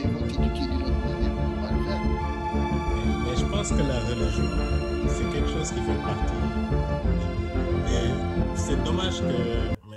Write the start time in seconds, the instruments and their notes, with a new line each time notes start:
Already playing: analog synth pad F3 A#3 D4 F4, french horn section A#3 D4, viola section D4, violin section D5 F5, grand piano F5 F6
0.03 double bass section A#1, tuba A#1, cello section A#2, analog synth bass A#2, viola section D3, taiko low-mid
0.21 cello section A#2, viola section F3, analog synth bass A#3, violin section F5, taiko low
0.37 double bass section D2, cello section D2, tuba D2, analog synth bass D2, viola section D3 F4, analog synth pad F3 A3 D4 F4, french horn section A3 F4, violin section F5 A5, taiko
0.55 analog synth bass D2
0.71 analog synth bass D2, violin section D5, taiko low
0.87 cello section D2, analog synth bass D2, viola section D3, taiko
1.04 double bass section D2, tuba D2, cello section D2, analog synth bass D2, viola section F3, taiko low
1.20 cello section D2, analog synth bass D2, viola section D3, taiko
1.37 double bass section D2, tuba D2, cello section D2, analog synth bass D2, viola section F3, taiko low
1.54 cello section D2, analog synth bass D2, viola section A3
1.70 double bass section D2, tuba D2, cello section D2, analog synth bass D2, viola section D3, violin section A5 C6, taiko
1.87 cello section D2, analog synth bass D2, viola section F3, taiko low
2.03 double bass section D2, cello section D2, tuba D2, analog synth bass D2, viola section D3, taiko
2.20 cello section D2, analog synth bass D2, viola section F3, violin section D6, taiko low
2.37 analog synth bass D2, violin section D6, taiko low
2.53 cello section D2, analog synth bass D2, viola section D3
2.70 double bass section D2, tuba D2, cello section D2, analog synth bass D3, viola section F3
2.87 cello section D2, analog synth bass D2, viola section D3, taiko
3.03 double bass section D2, cello section D2, tuba D2, analog synth bass D2, viola section F3, violin section G5
3.21 analog synth bass D2, cello section D2, viola section A3
3.36 double bass section D2, cello section D2, analog synth bass D2, tuba D2, viola section D3, violin section F5, taiko
3.54 cello section D2, analog synth bass D3, viola section F3, taiko low
3.70 tuba D2, double bass section D2, analog synth bass D2, cello section D2, viola section D3 F4, analog synth pad F3 A3 D4 F4, french horn section A3 F4, violin section A4 F6, grand piano D5 D6, taiko
3.87 analog synth bass D2
4.03 analog synth bass D2, violin section C5, taiko low
4.20 analog synth bass D2, cello section D2, viola section D3, taiko
4.36 double bass section D2, analog synth bass D2, tuba D2, cello section D2, viola section F3, violin section D5, taiko low
4.53 analog synth bass D2, cello section D2, viola section D3, taiko
4.70 tuba D2, double bass section D2, analog synth bass D2, cello section D2, viola section F3, taiko low
4.87 analog synth bass D2, cello section D2, viola section A3
5.04 double bass section D2, tuba D2, cello section D2, analog synth bass D2, viola section D3, violin section F5 D6, taiko
5.21 cello section D2, analog synth bass D2, viola section F3, taiko low
5.37 double bass section D2, tuba D2, analog synth bass D2, cello section D2, viola section D3, violin section G5, taiko
5.54 analog synth bass D2, cello section D2, viola section F3, taiko low
5.71 analog synth bass D2, violin section A5, taiko low
5.88 analog synth bass D2, cello section D2, viola section D3
6.03 tuba D2, double bass section D2, cello section D2, analog synth bass D3, viola section F3, grand piano D6
6.20 analog synth bass D2, cello section D2, viola section D3, taiko
6.37 double bass section D2, tuba D2, cello section D2, analog synth bass D2, viola section F3, violin section F5 A5
6.55 analog synth bass D2, cello section D2, viola section A3
6.70 double bass section D2, tuba D2, cello section D2, analog synth bass D2, viola section D3, violin section D5, taiko
6.88 cello section D2, analog synth bass D3, viola section F3, taiko low
7.04 double bass section F1, tuba F1, cello section F2, analog synth bass F2, viola section C3 F4, analog synth pad F3 A3 C4 F4, french horn section A3 F4, violin section C5 F5, taiko
7.21 analog synth bass F2
7.38 analog synth bass F2, taiko low
7.54 cello section F2, analog synth bass F2, viola section C3, taiko
7.71 tuba F1, double bass section F1, analog synth bass F2, cello section F2, viola section F3, violin section D5 G5, taiko low
7.88 analog synth bass F2, cello section F2, viola section C3, taiko
8.04 double bass section F1, tuba F1, analog synth bass F2, cello section F2, viola section F3, taiko low
8.21 analog synth bass F2, cello section F2, viola section A3
8.37 double bass section F1, tuba F1, analog synth bass F2, cello section F2, viola section C3, violin section C5 A5, taiko
8.54 analog synth bass F2, cello section F2, viola section F3, taiko low
8.70 double bass section F1, tuba F1, analog synth bass F2, cello section F2, viola section C3, violin section D5, taiko
8.87 analog synth bass F2, cello section F2, viola section F3, taiko low
9.04 analog synth bass F2, violin section C5 F5, taiko low
9.20 analog synth bass F2, cello section F2, viola section C3
9.37 tuba F1, double bass section F1, cello section F2, analog synth bass F3, viola section F3, violin section D5
9.54 analog synth bass F2, cello section F2, viola section C3, taiko
9.70 tuba F1, double bass section F1, cello section F2, analog synth bass F2, violin section C5